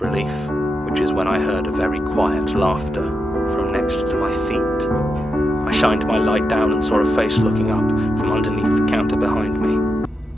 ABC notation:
X:1
M:12/8
L:1/8
Q:3/8=49
K:D
V:1 name="Grand piano"
D,, [DF] [A,DF] [A,DF] [DF] [A,DF] D,, [EG] [B,EG] [B,EG] [EG] [B,EG] | D,, [DF] [A,DF] [A,DF] [DF] [A,DF] A,, [DF] [A,DF] [A,DF] [DF] [A,DF] |]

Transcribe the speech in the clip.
relief which is when I heard a very quiet laughter from next to my feet. I shined my light down and saw a face looking up from underneath the counter behind me.